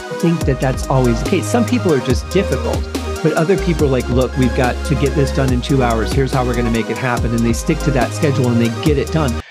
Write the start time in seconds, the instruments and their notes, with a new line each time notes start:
0.00 supersaw synth G#3 D#4 F#4 B4 F#5, digital synth lead F#6
0.10 soft synth lead B4
0.20 supersaw synth G#3 D#4 F#4 B4 G#5, digital synth lead G#6, closed hi-hat
0.31 supersaw synth G#3 D#4 F#4 B4 D#5, digital synth lead D#6
0.41 sub bass G#1, supersaw synth G#3 D#4 G4 C5, soft synth lead D#5, digital synth lead D#6, kick, closed hi-hat
0.62 closed hi-hat
0.73 sub bass G#1, supersaw synth G#3 D#4 G4 D#5, soft synth lead D#5, digital synth lead D#6, kick
0.83 closed hi-hat
0.95 supersaw synth G#3 D#4 G4 C5 F5, digital synth lead F6
1.04 supersaw synth G#3 D#4 G4 C5 F5, soft synth lead D#5, digital synth lead F6, closed hi-hat
1.25 sub bass G#2, supersaw synth G#3 D#4 G4 C5 D#5, digital synth lead D#6, snare, closed hi-hat
1.37 supersaw synth G#3 D#4 G4 C5 D#5, digital synth lead D#6
1.47 soft synth lead D#5, closed hi-hat
1.58 supersaw synth G#3 D#4 G4 C5 D#5, digital synth lead D#6
1.68 supersaw synth G#3 D#4 G4 C5 F5, digital synth lead F6, closed hi-hat
1.79 soft synth lead D#5
1.89 supersaw synth A#3 D#4 G4 C#5 G5, digital synth lead G6, closed hi-hat
2.00 supersaw synth A#3 D#4 G4 C#5 D#5, soft synth lead C5, digital synth lead D#6
2.10 sub bass D#2, supersaw synth A#3 D#4 G4 D#5, digital synth lead D#6, kick, closed hi-hat
2.31 soft synth lead C5, closed hi-hat
2.42 sub bass D#2, supersaw synth A#3 D#4 G4 C#5 D#5, digital synth lead D#6
2.52 closed hi-hat
2.63 supersaw synth A#3 D#4 G4 C#5 F5, soft synth lead G4, digital synth lead F6
2.73 supersaw synth A#3 D#4 G4 C#5 F5, digital synth lead F6, kick, snare, closed hi-hat
2.95 supersaw synth A#3 D#4 G4 C#5 D#5, digital synth lead D#6, snare, closed hi-hat
3.06 supersaw synth A#3 D#4 G4 C#5 D#5, soft synth lead G4, digital synth lead D#6
3.16 supersaw synth A#3 D#4 G4 C#5 F5, digital synth lead F6, closed hi-hat
3.27 supersaw synth A#3 D#4 G4 C#5 F5, digital synth lead F6
3.36 supersaw synth A#3 D#4 G4 C#5 F5, digital synth lead F6, closed hi-hat
3.48 supersaw synth A#3 D#4 G4 C#5 F5, soft synth lead G4, digital synth lead F6
3.58 sub bass A#1, supersaw synth A#3 D#4 G4 C#5 G5, digital synth lead G6, closed hi-hat
3.79 sub bass C#2, soft synth lead C5, digital synth lead F6, kick, closed hi-hat, ride
4.00 closed hi-hat
4.11 supersaw synth G#3 C#4 F4 C5 F5, soft synth lead C5, digital synth lead F6, kick
4.21 closed hi-hat
4.33 supersaw synth G#3 C#4 F4 C5 G#5, digital synth lead G#6
4.42 supersaw synth G#3 C#4 F4 C5 G#5, soft synth lead C5, digital synth lead G#6, closed hi-hat
4.63 supersaw synth G#3 C#4 F4 C5 F5, digital synth lead F6, snare, closed hi-hat, ride
4.75 supersaw synth G#3 C#4 F4 C5 F5, digital synth lead F6
4.85 soft synth lead C5, closed hi-hat
4.96 supersaw synth G#3 C#4 F4 C5 D#5, digital synth lead D#6
5.06 supersaw synth G#3 C#4 F4 C5 G#5, digital synth lead G#6, closed hi-hat
5.17 soft synth lead C5
5.27 supersaw synth G#3 C#4 F4 C5 A#5, digital synth lead A#6, closed hi-hat
5.38 supersaw synth G#3 C#4 F4 C5 F5, soft synth lead G#4, digital synth lead F6
5.48 sub bass B1, supersaw synth G#3 D#4 F#4 B4 D#5, digital synth lead D#6, kick, closed hi-hat, ride
5.69 soft synth lead G#4, closed hi-hat
5.80 sub bass B1, supersaw synth G#3 D#4 F#4 B4 D#5, digital synth lead D#6
5.90 closed hi-hat
6.01 supersaw synth G#3 D#4 F#4 B4 F#5, soft synth lead F#4, digital synth lead F#6
6.11 kick, snare, closed hi-hat
6.32 supersaw synth G#3 D#4 F#4 B4 D#5, digital synth lead D#6, snare, closed hi-hat, ride
6.44 supersaw synth G#3 D#4 F#4 B4 D#5, soft synth lead F#4, digital synth lead D#6
6.54 sub bass G#1, closed hi-hat
6.65 supersaw synth G#3 D#4 F#4 B4 C#5, digital synth lead C#6
6.75 supersaw synth G#3 D#4 F#4 B4 F#5, digital synth lead F#6, closed hi-hat
6.86 soft synth lead B4
6.96 supersaw synth G#3 D#4 F#4 B4 G#5, digital synth lead G#6, closed hi-hat
7.07 supersaw synth G#3 D#4 F#4 B4 D#5, digital synth lead D#6
7.17 sub bass G#1, supersaw synth G#3 D#4 G4 C5 D#5, soft synth lead C5, digital synth lead D#6, kick, closed hi-hat, ride
7.38 closed hi-hat
7.49 sub bass G#1, supersaw synth G#3 D#4 G4 C5 D#5, soft synth lead C5, digital synth lead D#6, kick
7.59 closed hi-hat
7.70 supersaw synth G#3 D#4 G4 C5 F5, digital synth lead F6
7.80 supersaw synth G#3 D#4 G4 C5 F5, soft synth lead C5, digital synth lead F6, closed hi-hat
8.01 sub bass G#2, supersaw synth G#3 D#4 G4 C5 D#5, digital synth lead D#6, snare, closed hi-hat, ride
8.13 supersaw synth G#3 D#4 G4 C5 D#5, digital synth lead D#6
8.23 soft synth lead C5, closed hi-hat
8.34 supersaw synth G#3 D#4 G4 C5 D#5, digital synth lead D#6
8.44 supersaw synth G#3 D#4 G4 C5 F5, digital synth lead F6, closed hi-hat
8.55 soft synth lead C5
8.65 supersaw synth A#3 D#4 G4 C#5 G5, digital synth lead G6, closed hi-hat
8.76 supersaw synth A#3 D#4 G4 C#5 D#5, soft synth lead G4, digital synth lead D#6
8.86 sub bass D#2, supersaw synth A#3 D#4 G4 D#5, digital synth lead D#6, kick, closed hi-hat, ride
9.07 soft synth lead G4, closed hi-hat
9.18 sub bass D#2, supersaw synth A#3 D#4 G4 C#5 D#5, digital synth lead D#6
9.28 closed hi-hat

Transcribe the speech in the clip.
think that that's always the case. Some people are just difficult, but other people are like, look, we've got to get this done in two hours. Here's how we're going to make it happen. And they stick to that schedule and they get it done.